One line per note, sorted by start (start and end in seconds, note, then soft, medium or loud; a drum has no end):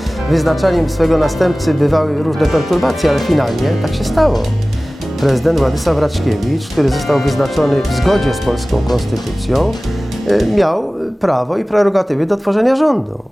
0.00 0.14 D2 medium
0.06 0.37 G3 medium
0.06 0.37 E4 medium
0.06 0.37 C5 medium
0.06 kick medium
0.06 ride medium
0.10 0.37 B3 medium
0.17 0.71 C2 medium
0.17 0.37 C3 soft
0.17 0.37 G3 soft
0.17 0.37 B3 soft
0.17 0.29 E4 medium
0.17 0.37 E4 medium
0.17 0.29 B4 medium
0.17 0.29 C5 medium
0.17 0.29 G5 medium
0.38 0.65 C4 medium
0.38 0.65 G4 medium
0.38 0.65 B4 medium
0.38 0.65 D5 loud
0.46 0.65 C3 medium
0.46 0.89 E3 medium
0.46 0.65 G3 medium
0.46 0.89 G3 medium
0.46 0.89 B3 soft
0.46 0.65 B3 medium
0.46 0.89 D4 medium
0.46 0.66 E4 medium
0.46 closed hi-hat soft
0.63 0.75 G3 medium
0.63 0.74 B3 medium
0.63 0.75 E4 medium
0.63 0.75 C5 medium
0.63 open hi-hat soft
0.74 1.29 G1 medium
0.74 0.94 C3 soft
0.74 0.94 G3 soft
0.74 2.14 G3 medium
0.74 0.94 B3 soft
0.74 2.14 E4 medium
0.74 0.95 E4 soft
0.74 2.14 B4 medium
0.74 2.14 C5 medium
0.74 open hi-hat soft
1.03 1.22 C3 medium
1.03 1.22 G3 soft
1.03 1.22 B3 medium
1.03 1.22 E4 medium
1.03 closed hi-hat soft
1.21 1.28 E4 medium
1.21 1.28 B4 medium
1.21 1.28 C5 medium
1.21 1.28 A5 medium
1.21 open hi-hat soft
1.31 1.58 C2 medium
1.31 1.50 C3 soft
1.31 1.51 G3 soft
1.31 1.51 B3 medium
1.31 1.51 E4 soft
1.31 open hi-hat soft
1.60 1.86 G2 medium
1.60 1.79 C3 medium
1.60 1.76 E3 medium
1.60 1.79 G3 medium
1.60 1.76 G3 soft
1.60 1.76 B3 soft
1.60 1.79 B3 medium
1.60 1.77 D4 medium
1.60 1.79 E4 medium
1.60 closed hi-hat soft
1.77 open hi-hat soft
1.88 2.42 G2 medium
1.88 2.07 C3 soft
1.88 2.07 G3 soft
1.88 2.07 B3 soft
1.88 2.08 E4 soft
1.88 open hi-hat soft
2.16 2.35 C3 medium
2.16 2.33 E3 soft
2.16 2.36 G3 medium
2.16 2.33 G3 soft
2.16 2.33 B3 soft
2.16 2.36 B3 medium
2.16 2.33 D4 soft
2.16 2.36 E4 medium
2.16 mid tom soft
2.34 2.46 G3 medium
2.34 2.71 F4 medium
2.34 2.71 A4 medium
2.34 2.71 D5 medium
2.34 2.71 G5 medium
2.34 mid tom medium
2.38 2.46 C4 medium
2.38 2.46 E4 medium
2.38 2.46 B4 medium
2.45 2.73 F2 medium
2.45 2.64 F3 soft
2.45 2.73 G3 medium
2.45 2.64 A3 soft
2.45 2.73 C4 medium
2.45 2.65 D4 soft
2.45 2.73 D4 medium
2.45 2.65 G4 medium
2.45 2.73 A4 medium
2.45 kick medium
2.45 crash medium
2.73 3.01 E2 medium
2.73 2.93 F3 medium
2.73 2.93 A3 medium
2.73 2.93 D4 medium
2.73 2.94 G4 medium
2.73 2.92 C5 medium
2.73 hi-hat pedal medium
2.73 ride medium
2.77 2.93 A3 medium
2.77 2.91 G4 medium
2.90 3.02 C4 medium
2.90 3.01 G4 medium
2.90 3.02 A4 medium
2.90 3.02 D5 medium
2.90 ride medium
3.01 3.29 D2 medium
3.01 3.21 F3 soft
3.01 3.22 A3 soft
3.01 3.19 C4 medium
3.01 3.22 D4 medium
3.01 3.19 G4 medium
3.01 3.19 A4 medium
3.01 3.19 D5 loud
3.01 ride medium
3.05 3.22 G4 soft
3.18 3.46 A3 medium
3.18 3.46 D4 medium
3.18 3.46 G4 medium
3.18 3.46 C5 medium
3.18 snare medium
3.18 ride medium
3.29 3.58 G1 medium
3.29 3.50 F3 medium
3.29 3.50 A3 medium
3.29 3.50 D4 medium
3.29 hi-hat pedal medium
3.33 3.50 G4 medium
3.47 3.85 F#3 medium
3.47 3.85 G#3 medium
3.47 3.85 A#3 medium
3.47 3.86 C4 medium
3.47 3.85 D#4 medium
3.47 snare soft
3.47 ride medium
3.58 3.86 G#1 medium
3.58 3.78 G#2 soft
3.58 4.12 F#3 medium
3.58 3.78 F#3 medium
3.58 3.79 A#3 soft
3.58 4.12 C4 medium
3.58 3.79 C4 medium
3.58 4.12 D#4 medium
3.58 4.12 G#4 medium
3.58 ride medium
3.87 4.15 F1 medium
3.87 4.06 G#2 medium
3.87 4.07 F#3 medium
3.87 4.07 A#3 medium
3.87 4.07 C4 medium
3.87 hi-hat pedal medium
3.87 ride medium
4.05 4.15 F#3 medium
4.05 4.15 G#3 medium
4.05 4.15 A#3 medium
4.05 4.15 C4 medium
4.05 4.15 D#4 medium
4.05 ride medium
4.15 4.43 F#1 medium
4.15 4.35 G#2 soft
4.15 4.35 F#3 medium
4.15 4.35 A#3 medium
4.15 4.36 C4 medium
4.34 snare soft
4.43 4.71 G#1 loud
4.43 4.63 G#2 medium
4.43 4.64 F#3 medium
4.43 4.64 A#3 medium
4.43 4.64 C4 medium
4.43 hi-hat pedal soft
4.43 ride medium
4.62 ride soft
4.72 4.89 C#2 medium
4.72 4.91 C#3 medium
4.72 4.92 F3 medium
4.72 4.92 C4 medium
4.72 4.92 D#4 medium
4.72 ride medium
4.89 muted upright bass stroke soft
5.00 5.28 D#2 medium
5.00 5.19 C#3 medium
5.00 5.19 F3 medium
5.00 5.17 F3 medium
5.00 5.17 G#3 medium
5.00 5.20 C4 medium
5.00 5.17 C4 medium
5.00 5.17 C#4 medium
5.00 5.20 D#4 medium
5.00 5.17 D#4 medium
5.00 hi-hat pedal medium
5.00 ride medium
5.18 snare medium
5.18 ride medium
5.28 5.56 D2 medium
5.28 5.48 D3 soft
5.28 5.48 B3 medium
5.28 5.49 F4 medium
5.28 5.49 G#4 medium
5.28 ride medium
5.57 5.85 C#2 medium
5.57 5.76 D3 medium
5.57 5.74 F3 medium
5.57 5.74 G#3 medium
5.57 5.76 B3 medium
5.57 5.74 B3 medium
5.57 5.74 D4 medium
5.57 5.77 F4 medium
5.57 5.74 F4 medium
5.57 5.77 G#4 medium
5.57 hi-hat pedal medium
5.57 ride medium
5.75 snare medium
5.85 6.13 D#2 medium
5.85 6.04 D#3 medium
5.85 6.05 A#3 medium
5.85 6.05 C#4 medium
5.85 6.05 F#4 medium
5.85 ride medium
6.14 6.42 F#2 medium
6.14 6.33 D#3 medium
6.14 6.43 F#3 medium
6.14 6.33 A#3 medium
6.14 6.43 A#3 medium
6.14 6.33 C#4 medium
6.14 6.43 C#4 medium
6.14 6.43 D#4 medium
6.14 6.43 F4 medium
6.14 6.33 F#4 medium
6.14 hi-hat pedal soft
6.14 ride medium
6.31 ride medium
6.42 6.70 G#2 medium
6.42 6.61 G#2 soft
6.42 6.62 F#3 medium
6.42 6.62 A#3 medium
6.42 6.62 C4 medium
6.42 ride medium
6.70 6.87 F#2 medium
6.70 6.90 G#2 medium
6.70 6.90 F#3 medium
6.70 6.90 A#3 medium
6.70 6.90 C4 medium
6.70 snare soft
6.70 hi-hat pedal medium
6.70 ride medium
6.87 7.00 D#4 medium
6.87 7.00 A#4 medium
6.87 6.99 C5 medium
6.87 7.00 F#5 medium
6.87 muted upright bass stroke soft
6.87 kick medium
6.87 ride soft
6.98 7.25 A#2 medium
6.98 7.18 A#2 medium
6.98 7.18 G3 medium
6.98 7.19 C4 medium
6.98 7.19 D4 medium
6.98 7.29 D4 medium
6.98 7.28 G4 medium
6.98 7.29 C5 medium
6.98 7.28 F5 loud
6.98 ride medium
7.26 7.43 G2 medium
7.26 7.46 A#2 medium
7.26 7.47 G3 medium
7.26 7.47 C4 medium
7.26 7.46 C4 medium
7.26 7.47 D4 medium
7.26 hi-hat pedal medium
7.26 ride medium
7.30 7.45 F4 medium
7.30 7.47 G4 medium
7.30 7.47 D5 medium
7.44 7.56 G3 medium
7.44 7.56 D4 medium
7.44 7.56 F4 medium
7.44 7.56 C5 medium
7.44 muted upright bass stroke soft
7.44 ride soft
7.55 7.83 F2 medium
7.55 7.75 A#2 soft
7.55 7.75 G3 soft
7.55 7.76 C4 soft
7.55 7.76 D4 soft
7.55 ride medium
7.59 7.86 C4 medium
7.59 7.86 F4 medium
7.59 7.86 G4 medium
7.59 7.86 D5 medium
7.84 8.01 D2 medium
7.84 8.04 A#2 medium
7.84 8.04 G3 medium
7.84 8.04 C4 medium
7.84 8.04 D4 medium
7.84 8.03 G4 medium
7.84 8.04 C5 medium
7.84 hi-hat pedal medium
7.84 ride medium
7.88 8.04 F5 loud
8.02 8.40 G3 medium
8.02 8.40 A#3 medium
8.02 8.40 C4 medium
8.02 8.40 E4 medium
8.02 8.57 E4 medium
8.02 8.40 A4 medium
8.02 8.57 A4 medium
8.02 8.57 C5 medium
8.02 muted upright bass stroke soft
8.02 kick medium
8.02 crash medium
8.06 8.57 G5 loud
8.13 8.24 A1 medium
8.13 8.32 A2 soft
8.13 8.32 G3 soft
8.13 8.32 C4 medium
8.13 8.33 E4 medium
8.23 8.31 G1 medium
8.32 8.41 E1 medium
8.41 8.69 B1 medium
8.41 8.60 A2 medium
8.41 8.60 G3 medium
8.41 8.61 C4 medium
8.41 8.60 E4 medium
8.41 hi-hat pedal medium
8.41 ride medium
8.59 snare soft
8.59 ride medium
8.69 8.97 C2 medium
8.69 8.88 G#2 soft
8.69 8.89 F#3 soft
8.69 9.13 F#3 medium
8.69 8.89 A#3 medium
8.69 9.13 A#3 soft
8.69 9.13 C4 soft
8.69 8.89 C4 medium
8.69 9.13 D#4 medium
8.69 9.13 G#4 medium
8.69 ride medium
8.87 snare medium
8.97 9.14 G#1 medium
8.97 9.17 G#2 medium
8.97 9.17 F#3 medium
8.97 9.18 A#3 medium
8.97 9.18 C4 medium
8.97 hi-hat pedal medium
8.97 ride medium
9.15 muted upright bass stroke soft
9.15 snare medium
9.15 ride medium
9.26 9.54 G1 medium
9.26 9.45 G2 medium
9.26 9.46 F3 medium
9.26 9.46 A#3 medium
9.26 9.46 C4 medium
9.26 ride medium
9.55 9.71 C2 loud
9.55 9.74 G2 medium
9.55 9.74 F3 medium
9.55 9.74 A#3 medium
9.55 9.74 C4 medium
9.55 hi-hat pedal medium
9.55 ride medium
9.73 muted upright bass stroke soft
9.73 snare soft
9.73 ride soft
9.83 10.11 A#1 medium
9.83 10.02 G2 medium
9.83 10.26 F3 medium
9.83 10.02 F3 medium
9.83 10.26 A#3 soft
9.83 10.03 A#3 medium
9.83 10.26 C4 soft
9.83 10.03 C4 medium
9.83 10.26 D4 soft
9.83 10.26 A4 medium
9.83 ride medium
10.12 10.39 D2 medium
10.12 10.30 G2 medium
10.12 10.30 F3 medium
10.12 10.31 A#3 medium
10.12 10.31 C4 medium
10.12 hi-hat pedal medium
10.12 ride medium
10.29 ride medium
10.40 10.56 A#2 medium
10.40 10.59 A#2 medium
10.40 10.59 F3 medium
10.40 10.59 G#3 medium
10.40 10.59 C#4 medium
10.40 ride medium
10.57 10.64 F3 medium
10.57 10.64 A#3 medium
10.57 10.64 C4 medium
10.57 10.64 C#4 medium
10.57 10.64 G#4 medium
10.57 muted upright bass stroke soft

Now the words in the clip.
wyznaczaniem swojego następcy bywały różne perturbacje, ale finalnie tak się stało. Prezydent Władysław Raczkiewicz, który został wyznaczony w zgodzie z polską konstytucją, y, miał prawo i prerogatywy do tworzenia rządu.